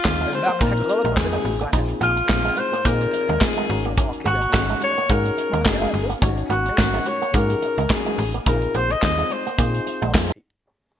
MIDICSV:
0, 0, Header, 1, 7, 480
1, 0, Start_track
1, 0, Key_signature, -5, "minor"
1, 0, Tempo, 560748
1, 1485, Time_signature, 4, 2, 24, 8
1, 8837, End_track
2, 0, Start_track
2, 0, Title_t, "Alto saxophone"
2, 0, Program_c, 0, 65
2, 0, Note_on_c, 0, 65, 92
2, 260, Note_off_c, 0, 65, 0
2, 295, Note_on_c, 0, 72, 98
2, 532, Note_on_c, 0, 70, 93
2, 545, Note_off_c, 0, 72, 0
2, 1001, Note_off_c, 0, 70, 0
2, 1006, Note_on_c, 0, 68, 85
2, 1354, Note_off_c, 0, 68, 0
2, 1735, Note_on_c, 0, 65, 94
2, 2213, Note_on_c, 0, 72, 103
2, 2226, Note_off_c, 0, 65, 0
2, 2453, Note_on_c, 0, 70, 98
2, 2465, Note_off_c, 0, 72, 0
2, 2931, Note_on_c, 0, 68, 83
2, 2943, Note_off_c, 0, 70, 0
2, 3302, Note_off_c, 0, 68, 0
2, 3654, Note_on_c, 0, 66, 98
2, 4096, Note_off_c, 0, 66, 0
2, 4135, Note_on_c, 0, 73, 104
2, 4378, Note_on_c, 0, 70, 91
2, 4391, Note_off_c, 0, 73, 0
2, 4853, Note_on_c, 0, 68, 82
2, 4865, Note_off_c, 0, 70, 0
2, 5223, Note_off_c, 0, 68, 0
2, 5573, Note_on_c, 0, 66, 86
2, 6056, Note_on_c, 0, 73, 93
2, 6069, Note_off_c, 0, 66, 0
2, 6293, Note_on_c, 0, 70, 94
2, 6306, Note_off_c, 0, 73, 0
2, 6769, Note_off_c, 0, 70, 0
2, 6775, Note_on_c, 0, 68, 85
2, 7119, Note_off_c, 0, 68, 0
2, 7257, Note_on_c, 0, 70, 92
2, 7497, Note_on_c, 0, 72, 106
2, 7510, Note_off_c, 0, 70, 0
2, 7630, Note_on_c, 0, 75, 96
2, 7642, Note_off_c, 0, 72, 0
2, 7730, Note_off_c, 0, 75, 0
2, 7739, Note_on_c, 0, 75, 99
2, 7976, Note_on_c, 0, 72, 89
2, 7989, Note_off_c, 0, 75, 0
2, 8837, Note_off_c, 0, 72, 0
2, 8837, End_track
3, 0, Start_track
3, 0, Title_t, "FM electric piano"
3, 0, Program_c, 1, 5
3, 37, Note_on_c, 1, 60, 64
3, 40, Note_on_c, 1, 63, 64
3, 43, Note_on_c, 1, 65, 62
3, 45, Note_on_c, 1, 68, 75
3, 424, Note_off_c, 1, 60, 0
3, 425, Note_off_c, 1, 63, 0
3, 427, Note_off_c, 1, 65, 0
3, 428, Note_off_c, 1, 68, 0
3, 518, Note_on_c, 1, 60, 79
3, 522, Note_on_c, 1, 63, 76
3, 524, Note_on_c, 1, 65, 74
3, 525, Note_on_c, 1, 70, 84
3, 904, Note_off_c, 1, 60, 0
3, 906, Note_off_c, 1, 63, 0
3, 908, Note_off_c, 1, 65, 0
3, 908, Note_off_c, 1, 70, 0
3, 998, Note_on_c, 1, 60, 68
3, 1000, Note_on_c, 1, 63, 67
3, 1002, Note_on_c, 1, 65, 62
3, 1004, Note_on_c, 1, 68, 76
3, 1384, Note_off_c, 1, 60, 0
3, 1385, Note_off_c, 1, 63, 0
3, 1386, Note_off_c, 1, 65, 0
3, 1387, Note_off_c, 1, 68, 0
3, 1477, Note_on_c, 1, 60, 85
3, 1478, Note_on_c, 1, 63, 80
3, 1481, Note_on_c, 1, 65, 73
3, 1485, Note_on_c, 1, 68, 96
3, 1864, Note_off_c, 1, 60, 0
3, 1864, Note_off_c, 1, 63, 0
3, 1866, Note_off_c, 1, 65, 0
3, 1868, Note_off_c, 1, 68, 0
3, 1959, Note_on_c, 1, 60, 70
3, 1961, Note_on_c, 1, 63, 61
3, 1962, Note_on_c, 1, 65, 59
3, 1965, Note_on_c, 1, 68, 78
3, 2345, Note_off_c, 1, 60, 0
3, 2346, Note_off_c, 1, 63, 0
3, 2346, Note_off_c, 1, 65, 0
3, 2348, Note_off_c, 1, 68, 0
3, 2440, Note_on_c, 1, 60, 87
3, 2442, Note_on_c, 1, 63, 76
3, 2445, Note_on_c, 1, 65, 74
3, 2446, Note_on_c, 1, 68, 89
3, 2825, Note_off_c, 1, 60, 0
3, 2827, Note_off_c, 1, 63, 0
3, 2828, Note_off_c, 1, 65, 0
3, 2829, Note_off_c, 1, 68, 0
3, 2920, Note_on_c, 1, 60, 67
3, 2922, Note_on_c, 1, 63, 66
3, 2925, Note_on_c, 1, 65, 63
3, 2928, Note_on_c, 1, 70, 72
3, 3154, Note_off_c, 1, 63, 0
3, 3159, Note_off_c, 1, 70, 0
3, 3163, Note_off_c, 1, 60, 0
3, 3163, Note_on_c, 1, 61, 80
3, 3164, Note_on_c, 1, 63, 72
3, 3165, Note_off_c, 1, 65, 0
3, 3165, Note_on_c, 1, 66, 73
3, 3169, Note_on_c, 1, 70, 84
3, 3751, Note_off_c, 1, 61, 0
3, 3752, Note_off_c, 1, 63, 0
3, 3753, Note_off_c, 1, 66, 0
3, 3755, Note_off_c, 1, 70, 0
3, 3880, Note_on_c, 1, 61, 69
3, 3884, Note_on_c, 1, 63, 63
3, 3886, Note_on_c, 1, 66, 62
3, 3888, Note_on_c, 1, 68, 75
3, 4266, Note_off_c, 1, 61, 0
3, 4267, Note_off_c, 1, 63, 0
3, 4268, Note_off_c, 1, 66, 0
3, 4269, Note_off_c, 1, 68, 0
3, 4363, Note_on_c, 1, 61, 82
3, 4365, Note_on_c, 1, 63, 74
3, 4367, Note_on_c, 1, 66, 74
3, 4368, Note_on_c, 1, 68, 89
3, 4747, Note_off_c, 1, 61, 0
3, 4748, Note_off_c, 1, 63, 0
3, 4749, Note_off_c, 1, 66, 0
3, 4749, Note_off_c, 1, 68, 0
3, 4838, Note_on_c, 1, 61, 73
3, 4840, Note_on_c, 1, 63, 64
3, 4842, Note_on_c, 1, 66, 65
3, 4846, Note_on_c, 1, 70, 78
3, 5224, Note_off_c, 1, 61, 0
3, 5226, Note_off_c, 1, 63, 0
3, 5227, Note_off_c, 1, 66, 0
3, 5228, Note_off_c, 1, 70, 0
3, 5322, Note_on_c, 1, 61, 85
3, 5324, Note_on_c, 1, 63, 79
3, 5326, Note_on_c, 1, 66, 82
3, 5329, Note_on_c, 1, 73, 93
3, 5706, Note_off_c, 1, 61, 0
3, 5707, Note_off_c, 1, 63, 0
3, 5708, Note_off_c, 1, 66, 0
3, 5710, Note_off_c, 1, 73, 0
3, 5800, Note_on_c, 1, 61, 67
3, 5803, Note_on_c, 1, 63, 63
3, 5805, Note_on_c, 1, 66, 58
3, 5807, Note_on_c, 1, 70, 75
3, 6185, Note_off_c, 1, 61, 0
3, 6187, Note_off_c, 1, 63, 0
3, 6188, Note_off_c, 1, 66, 0
3, 6189, Note_off_c, 1, 70, 0
3, 6282, Note_on_c, 1, 61, 76
3, 6283, Note_on_c, 1, 63, 76
3, 6286, Note_on_c, 1, 66, 72
3, 6287, Note_on_c, 1, 68, 91
3, 6666, Note_off_c, 1, 61, 0
3, 6667, Note_off_c, 1, 63, 0
3, 6668, Note_off_c, 1, 66, 0
3, 6669, Note_off_c, 1, 68, 0
3, 6760, Note_on_c, 1, 61, 67
3, 6761, Note_on_c, 1, 63, 61
3, 6764, Note_on_c, 1, 66, 60
3, 6767, Note_on_c, 1, 70, 71
3, 7146, Note_off_c, 1, 61, 0
3, 7146, Note_off_c, 1, 63, 0
3, 7148, Note_off_c, 1, 66, 0
3, 7149, Note_off_c, 1, 70, 0
3, 7244, Note_on_c, 1, 60, 70
3, 7246, Note_on_c, 1, 63, 65
3, 7246, Note_on_c, 1, 65, 68
3, 7250, Note_on_c, 1, 68, 82
3, 7628, Note_off_c, 1, 60, 0
3, 7628, Note_off_c, 1, 63, 0
3, 7629, Note_off_c, 1, 65, 0
3, 7630, Note_off_c, 1, 68, 0
3, 7720, Note_on_c, 1, 60, 66
3, 7721, Note_on_c, 1, 63, 64
3, 7724, Note_on_c, 1, 65, 62
3, 7727, Note_on_c, 1, 68, 72
3, 8105, Note_off_c, 1, 60, 0
3, 8106, Note_off_c, 1, 63, 0
3, 8107, Note_off_c, 1, 65, 0
3, 8109, Note_off_c, 1, 68, 0
3, 8200, Note_on_c, 1, 60, 80
3, 8200, Note_on_c, 1, 63, 74
3, 8204, Note_on_c, 1, 65, 77
3, 8206, Note_on_c, 1, 68, 90
3, 8586, Note_off_c, 1, 60, 0
3, 8586, Note_off_c, 1, 63, 0
3, 8588, Note_off_c, 1, 65, 0
3, 8588, Note_off_c, 1, 68, 0
3, 8681, Note_on_c, 1, 60, 80
3, 8682, Note_on_c, 1, 63, 80
3, 8684, Note_on_c, 1, 65, 74
3, 8686, Note_on_c, 1, 68, 88
3, 8837, Note_off_c, 1, 60, 0
3, 8837, Note_off_c, 1, 63, 0
3, 8837, Note_off_c, 1, 65, 0
3, 8837, Note_off_c, 1, 68, 0
3, 8837, End_track
4, 0, Start_track
4, 0, Title_t, "Clean electric guitar"
4, 0, Program_c, 2, 27
4, 176, Note_on_c, 2, 56, 69
4, 255, Note_off_c, 2, 56, 0
4, 414, Note_on_c, 2, 58, 67
4, 494, Note_off_c, 2, 58, 0
4, 521, Note_on_c, 2, 58, 67
4, 622, Note_off_c, 2, 58, 0
4, 896, Note_on_c, 2, 56, 70
4, 975, Note_off_c, 2, 56, 0
4, 1135, Note_on_c, 2, 56, 70
4, 1215, Note_off_c, 2, 56, 0
4, 1377, Note_on_c, 2, 58, 70
4, 1456, Note_off_c, 2, 58, 0
4, 1482, Note_on_c, 2, 63, 80
4, 1582, Note_off_c, 2, 63, 0
4, 1720, Note_on_c, 2, 58, 90
4, 1821, Note_off_c, 2, 58, 0
4, 2096, Note_on_c, 2, 56, 67
4, 2175, Note_off_c, 2, 56, 0
4, 2336, Note_on_c, 2, 58, 72
4, 2415, Note_off_c, 2, 58, 0
4, 2441, Note_on_c, 2, 58, 68
4, 2541, Note_off_c, 2, 58, 0
4, 2819, Note_on_c, 2, 56, 76
4, 2897, Note_off_c, 2, 56, 0
4, 3058, Note_on_c, 2, 56, 74
4, 3136, Note_off_c, 2, 56, 0
4, 3300, Note_on_c, 2, 58, 69
4, 3378, Note_off_c, 2, 58, 0
4, 3405, Note_on_c, 2, 61, 79
4, 3504, Note_off_c, 2, 61, 0
4, 3643, Note_on_c, 2, 58, 89
4, 3743, Note_off_c, 2, 58, 0
4, 4021, Note_on_c, 2, 56, 68
4, 4098, Note_off_c, 2, 56, 0
4, 4260, Note_on_c, 2, 58, 72
4, 4338, Note_off_c, 2, 58, 0
4, 4366, Note_on_c, 2, 58, 68
4, 4465, Note_off_c, 2, 58, 0
4, 4737, Note_on_c, 2, 56, 75
4, 4816, Note_off_c, 2, 56, 0
4, 4979, Note_on_c, 2, 56, 73
4, 5057, Note_off_c, 2, 56, 0
4, 5217, Note_on_c, 2, 58, 71
4, 5295, Note_off_c, 2, 58, 0
4, 5324, Note_on_c, 2, 61, 80
4, 5423, Note_off_c, 2, 61, 0
4, 5564, Note_on_c, 2, 58, 90
4, 5664, Note_off_c, 2, 58, 0
4, 5939, Note_on_c, 2, 56, 66
4, 6017, Note_off_c, 2, 56, 0
4, 6178, Note_on_c, 2, 58, 66
4, 6256, Note_off_c, 2, 58, 0
4, 6285, Note_on_c, 2, 58, 64
4, 6384, Note_off_c, 2, 58, 0
4, 6661, Note_on_c, 2, 56, 77
4, 6738, Note_off_c, 2, 56, 0
4, 6900, Note_on_c, 2, 56, 68
4, 6978, Note_off_c, 2, 56, 0
4, 7142, Note_on_c, 2, 58, 64
4, 7219, Note_off_c, 2, 58, 0
4, 7247, Note_on_c, 2, 63, 81
4, 7345, Note_off_c, 2, 63, 0
4, 7488, Note_on_c, 2, 58, 86
4, 7586, Note_off_c, 2, 58, 0
4, 7860, Note_on_c, 2, 56, 63
4, 7937, Note_off_c, 2, 56, 0
4, 8101, Note_on_c, 2, 58, 71
4, 8178, Note_off_c, 2, 58, 0
4, 8207, Note_on_c, 2, 58, 73
4, 8306, Note_off_c, 2, 58, 0
4, 8575, Note_on_c, 2, 56, 74
4, 8655, Note_off_c, 2, 56, 0
4, 8837, End_track
5, 0, Start_track
5, 0, Title_t, "FM bass"
5, 0, Program_c, 3, 39
5, 43, Note_on_c, 3, 39, 94
5, 228, Note_off_c, 3, 39, 0
5, 521, Note_on_c, 3, 46, 106
5, 706, Note_off_c, 3, 46, 0
5, 895, Note_on_c, 3, 34, 93
5, 999, Note_on_c, 3, 41, 89
5, 1012, Note_off_c, 3, 34, 0
5, 1185, Note_off_c, 3, 41, 0
5, 1240, Note_on_c, 3, 33, 90
5, 1425, Note_off_c, 3, 33, 0
5, 1481, Note_on_c, 3, 34, 100
5, 1666, Note_off_c, 3, 34, 0
5, 1720, Note_on_c, 3, 34, 104
5, 1906, Note_off_c, 3, 34, 0
5, 1964, Note_on_c, 3, 34, 88
5, 2148, Note_off_c, 3, 34, 0
5, 2441, Note_on_c, 3, 46, 96
5, 2626, Note_off_c, 3, 46, 0
5, 2818, Note_on_c, 3, 39, 87
5, 2899, Note_off_c, 3, 39, 0
5, 3164, Note_on_c, 3, 32, 101
5, 3532, Note_off_c, 3, 32, 0
5, 3644, Note_on_c, 3, 32, 104
5, 3828, Note_off_c, 3, 32, 0
5, 3885, Note_on_c, 3, 32, 94
5, 4069, Note_off_c, 3, 32, 0
5, 4362, Note_on_c, 3, 44, 95
5, 4547, Note_off_c, 3, 44, 0
5, 4736, Note_on_c, 3, 39, 87
5, 4841, Note_on_c, 3, 30, 93
5, 4854, Note_off_c, 3, 39, 0
5, 5026, Note_off_c, 3, 30, 0
5, 5081, Note_on_c, 3, 31, 96
5, 5266, Note_off_c, 3, 31, 0
5, 5325, Note_on_c, 3, 32, 115
5, 5508, Note_off_c, 3, 32, 0
5, 5561, Note_on_c, 3, 32, 97
5, 5746, Note_off_c, 3, 32, 0
5, 5807, Note_on_c, 3, 32, 99
5, 5990, Note_off_c, 3, 32, 0
5, 6283, Note_on_c, 3, 44, 104
5, 6468, Note_off_c, 3, 44, 0
5, 6659, Note_on_c, 3, 37, 85
5, 6740, Note_off_c, 3, 37, 0
5, 7005, Note_on_c, 3, 33, 98
5, 7189, Note_off_c, 3, 33, 0
5, 7244, Note_on_c, 3, 34, 105
5, 7428, Note_off_c, 3, 34, 0
5, 7488, Note_on_c, 3, 34, 89
5, 7670, Note_off_c, 3, 34, 0
5, 7727, Note_on_c, 3, 39, 94
5, 7910, Note_off_c, 3, 39, 0
5, 8206, Note_on_c, 3, 46, 95
5, 8389, Note_off_c, 3, 46, 0
5, 8579, Note_on_c, 3, 34, 96
5, 8683, Note_on_c, 3, 41, 90
5, 8696, Note_off_c, 3, 34, 0
5, 8837, Note_off_c, 3, 41, 0
5, 8837, End_track
6, 0, Start_track
6, 0, Title_t, "Muted clean electric guitar strokes"
6, 283, Note_on_c, 9, 29, 47
6, 369, Note_off_c, 9, 29, 0
6, 763, Note_on_c, 9, 29, 42
6, 848, Note_off_c, 9, 29, 0
6, 1242, Note_on_c, 9, 29, 47
6, 1328, Note_off_c, 9, 29, 0
6, 1855, Note_on_c, 9, 29, 48
6, 1941, Note_off_c, 9, 29, 0
6, 2204, Note_on_c, 9, 29, 47
6, 2289, Note_off_c, 9, 29, 0
6, 2683, Note_on_c, 9, 29, 43
6, 2768, Note_off_c, 9, 29, 0
6, 3166, Note_on_c, 9, 29, 44
6, 3252, Note_off_c, 9, 29, 0
6, 3779, Note_on_c, 9, 29, 49
6, 3864, Note_off_c, 9, 29, 0
6, 4127, Note_on_c, 9, 29, 44
6, 4213, Note_off_c, 9, 29, 0
6, 4603, Note_on_c, 9, 29, 43
6, 4688, Note_off_c, 9, 29, 0
6, 5083, Note_on_c, 9, 29, 45
6, 5168, Note_off_c, 9, 29, 0
6, 5700, Note_on_c, 9, 29, 47
6, 5785, Note_off_c, 9, 29, 0
6, 6045, Note_on_c, 9, 29, 46
6, 6131, Note_off_c, 9, 29, 0
6, 6526, Note_on_c, 9, 29, 44
6, 6611, Note_off_c, 9, 29, 0
6, 7009, Note_on_c, 9, 29, 48
6, 7094, Note_off_c, 9, 29, 0
6, 7622, Note_on_c, 9, 29, 46
6, 7708, Note_off_c, 9, 29, 0
6, 7966, Note_on_c, 9, 29, 44
6, 8051, Note_off_c, 9, 29, 0
6, 8444, Note_on_c, 9, 29, 44
6, 8530, Note_off_c, 9, 29, 0
6, 8837, End_track
7, 0, Start_track
7, 0, Title_t, "Drums"
7, 42, Note_on_c, 9, 39, 87
7, 44, Note_on_c, 9, 36, 104
7, 44, Note_on_c, 9, 38, 106
7, 127, Note_off_c, 9, 39, 0
7, 129, Note_off_c, 9, 38, 0
7, 130, Note_off_c, 9, 36, 0
7, 177, Note_on_c, 9, 42, 48
7, 262, Note_off_c, 9, 42, 0
7, 281, Note_on_c, 9, 42, 63
7, 366, Note_off_c, 9, 42, 0
7, 420, Note_on_c, 9, 42, 47
7, 505, Note_off_c, 9, 42, 0
7, 520, Note_on_c, 9, 42, 85
7, 521, Note_on_c, 9, 36, 112
7, 605, Note_off_c, 9, 42, 0
7, 607, Note_off_c, 9, 36, 0
7, 657, Note_on_c, 9, 42, 50
7, 743, Note_off_c, 9, 42, 0
7, 765, Note_on_c, 9, 42, 73
7, 850, Note_off_c, 9, 42, 0
7, 897, Note_on_c, 9, 42, 49
7, 982, Note_off_c, 9, 42, 0
7, 1000, Note_on_c, 9, 36, 119
7, 1001, Note_on_c, 9, 39, 95
7, 1003, Note_on_c, 9, 38, 120
7, 1085, Note_off_c, 9, 36, 0
7, 1086, Note_off_c, 9, 39, 0
7, 1088, Note_off_c, 9, 38, 0
7, 1137, Note_on_c, 9, 42, 55
7, 1223, Note_off_c, 9, 42, 0
7, 1242, Note_on_c, 9, 46, 69
7, 1328, Note_off_c, 9, 46, 0
7, 1377, Note_on_c, 9, 42, 51
7, 1462, Note_off_c, 9, 42, 0
7, 1482, Note_on_c, 9, 36, 117
7, 1482, Note_on_c, 9, 42, 101
7, 1568, Note_off_c, 9, 36, 0
7, 1568, Note_off_c, 9, 42, 0
7, 1614, Note_on_c, 9, 42, 49
7, 1699, Note_off_c, 9, 42, 0
7, 1723, Note_on_c, 9, 42, 71
7, 1808, Note_off_c, 9, 42, 0
7, 1857, Note_on_c, 9, 42, 55
7, 1943, Note_off_c, 9, 42, 0
7, 1960, Note_on_c, 9, 39, 85
7, 1962, Note_on_c, 9, 38, 100
7, 1965, Note_on_c, 9, 36, 95
7, 2046, Note_off_c, 9, 39, 0
7, 2048, Note_off_c, 9, 38, 0
7, 2051, Note_off_c, 9, 36, 0
7, 2098, Note_on_c, 9, 42, 52
7, 2183, Note_off_c, 9, 42, 0
7, 2198, Note_on_c, 9, 42, 65
7, 2284, Note_off_c, 9, 42, 0
7, 2341, Note_on_c, 9, 42, 45
7, 2426, Note_off_c, 9, 42, 0
7, 2439, Note_on_c, 9, 42, 96
7, 2442, Note_on_c, 9, 36, 107
7, 2524, Note_off_c, 9, 42, 0
7, 2527, Note_off_c, 9, 36, 0
7, 2576, Note_on_c, 9, 42, 48
7, 2661, Note_off_c, 9, 42, 0
7, 2684, Note_on_c, 9, 42, 71
7, 2769, Note_off_c, 9, 42, 0
7, 2815, Note_on_c, 9, 42, 52
7, 2901, Note_off_c, 9, 42, 0
7, 2920, Note_on_c, 9, 36, 116
7, 2921, Note_on_c, 9, 39, 89
7, 2923, Note_on_c, 9, 38, 112
7, 3006, Note_off_c, 9, 36, 0
7, 3007, Note_off_c, 9, 39, 0
7, 3009, Note_off_c, 9, 38, 0
7, 3056, Note_on_c, 9, 42, 54
7, 3141, Note_off_c, 9, 42, 0
7, 3162, Note_on_c, 9, 46, 67
7, 3248, Note_off_c, 9, 46, 0
7, 3296, Note_on_c, 9, 42, 52
7, 3381, Note_off_c, 9, 42, 0
7, 3402, Note_on_c, 9, 42, 102
7, 3403, Note_on_c, 9, 36, 122
7, 3487, Note_off_c, 9, 42, 0
7, 3489, Note_off_c, 9, 36, 0
7, 3534, Note_on_c, 9, 42, 48
7, 3619, Note_off_c, 9, 42, 0
7, 3642, Note_on_c, 9, 42, 70
7, 3728, Note_off_c, 9, 42, 0
7, 3777, Note_on_c, 9, 42, 55
7, 3863, Note_off_c, 9, 42, 0
7, 3881, Note_on_c, 9, 39, 77
7, 3883, Note_on_c, 9, 38, 105
7, 3885, Note_on_c, 9, 36, 104
7, 3966, Note_off_c, 9, 39, 0
7, 3968, Note_off_c, 9, 38, 0
7, 3970, Note_off_c, 9, 36, 0
7, 4016, Note_on_c, 9, 42, 50
7, 4102, Note_off_c, 9, 42, 0
7, 4120, Note_on_c, 9, 42, 64
7, 4205, Note_off_c, 9, 42, 0
7, 4261, Note_on_c, 9, 42, 45
7, 4347, Note_off_c, 9, 42, 0
7, 4361, Note_on_c, 9, 42, 87
7, 4362, Note_on_c, 9, 36, 112
7, 4446, Note_off_c, 9, 42, 0
7, 4448, Note_off_c, 9, 36, 0
7, 4497, Note_on_c, 9, 42, 50
7, 4583, Note_off_c, 9, 42, 0
7, 4606, Note_on_c, 9, 42, 70
7, 4692, Note_off_c, 9, 42, 0
7, 4736, Note_on_c, 9, 42, 48
7, 4822, Note_off_c, 9, 42, 0
7, 4841, Note_on_c, 9, 36, 117
7, 4842, Note_on_c, 9, 39, 98
7, 4844, Note_on_c, 9, 38, 121
7, 4927, Note_off_c, 9, 36, 0
7, 4928, Note_off_c, 9, 39, 0
7, 4930, Note_off_c, 9, 38, 0
7, 4978, Note_on_c, 9, 42, 52
7, 5063, Note_off_c, 9, 42, 0
7, 5085, Note_on_c, 9, 46, 72
7, 5170, Note_off_c, 9, 46, 0
7, 5218, Note_on_c, 9, 42, 47
7, 5304, Note_off_c, 9, 42, 0
7, 5323, Note_on_c, 9, 42, 99
7, 5324, Note_on_c, 9, 36, 122
7, 5409, Note_off_c, 9, 42, 0
7, 5410, Note_off_c, 9, 36, 0
7, 5457, Note_on_c, 9, 42, 46
7, 5543, Note_off_c, 9, 42, 0
7, 5565, Note_on_c, 9, 42, 77
7, 5651, Note_off_c, 9, 42, 0
7, 5700, Note_on_c, 9, 42, 54
7, 5785, Note_off_c, 9, 42, 0
7, 5804, Note_on_c, 9, 39, 87
7, 5806, Note_on_c, 9, 38, 100
7, 5807, Note_on_c, 9, 36, 99
7, 5890, Note_off_c, 9, 39, 0
7, 5892, Note_off_c, 9, 38, 0
7, 5893, Note_off_c, 9, 36, 0
7, 5939, Note_on_c, 9, 42, 52
7, 6025, Note_off_c, 9, 42, 0
7, 6040, Note_on_c, 9, 42, 66
7, 6126, Note_off_c, 9, 42, 0
7, 6182, Note_on_c, 9, 42, 48
7, 6267, Note_off_c, 9, 42, 0
7, 6281, Note_on_c, 9, 42, 92
7, 6284, Note_on_c, 9, 36, 107
7, 6366, Note_off_c, 9, 42, 0
7, 6369, Note_off_c, 9, 36, 0
7, 6418, Note_on_c, 9, 42, 52
7, 6504, Note_off_c, 9, 42, 0
7, 6526, Note_on_c, 9, 42, 68
7, 6612, Note_off_c, 9, 42, 0
7, 6658, Note_on_c, 9, 42, 51
7, 6744, Note_off_c, 9, 42, 0
7, 6762, Note_on_c, 9, 36, 118
7, 6763, Note_on_c, 9, 39, 88
7, 6765, Note_on_c, 9, 38, 110
7, 6848, Note_off_c, 9, 36, 0
7, 6849, Note_off_c, 9, 39, 0
7, 6851, Note_off_c, 9, 38, 0
7, 6900, Note_on_c, 9, 42, 54
7, 6985, Note_off_c, 9, 42, 0
7, 7007, Note_on_c, 9, 46, 74
7, 7092, Note_off_c, 9, 46, 0
7, 7140, Note_on_c, 9, 42, 47
7, 7225, Note_off_c, 9, 42, 0
7, 7245, Note_on_c, 9, 36, 117
7, 7246, Note_on_c, 9, 42, 96
7, 7331, Note_off_c, 9, 36, 0
7, 7331, Note_off_c, 9, 42, 0
7, 7377, Note_on_c, 9, 42, 48
7, 7463, Note_off_c, 9, 42, 0
7, 7484, Note_on_c, 9, 42, 76
7, 7570, Note_off_c, 9, 42, 0
7, 7620, Note_on_c, 9, 42, 56
7, 7706, Note_off_c, 9, 42, 0
7, 7725, Note_on_c, 9, 39, 77
7, 7727, Note_on_c, 9, 38, 96
7, 7728, Note_on_c, 9, 36, 100
7, 7810, Note_off_c, 9, 39, 0
7, 7812, Note_off_c, 9, 38, 0
7, 7814, Note_off_c, 9, 36, 0
7, 7860, Note_on_c, 9, 42, 48
7, 7946, Note_off_c, 9, 42, 0
7, 7963, Note_on_c, 9, 42, 63
7, 8048, Note_off_c, 9, 42, 0
7, 8105, Note_on_c, 9, 42, 48
7, 8190, Note_off_c, 9, 42, 0
7, 8204, Note_on_c, 9, 42, 97
7, 8205, Note_on_c, 9, 36, 110
7, 8290, Note_off_c, 9, 42, 0
7, 8291, Note_off_c, 9, 36, 0
7, 8341, Note_on_c, 9, 42, 49
7, 8426, Note_off_c, 9, 42, 0
7, 8447, Note_on_c, 9, 42, 69
7, 8533, Note_off_c, 9, 42, 0
7, 8579, Note_on_c, 9, 42, 50
7, 8665, Note_off_c, 9, 42, 0
7, 8683, Note_on_c, 9, 36, 112
7, 8686, Note_on_c, 9, 39, 92
7, 8688, Note_on_c, 9, 38, 120
7, 8769, Note_off_c, 9, 36, 0
7, 8772, Note_off_c, 9, 39, 0
7, 8774, Note_off_c, 9, 38, 0
7, 8837, End_track
0, 0, End_of_file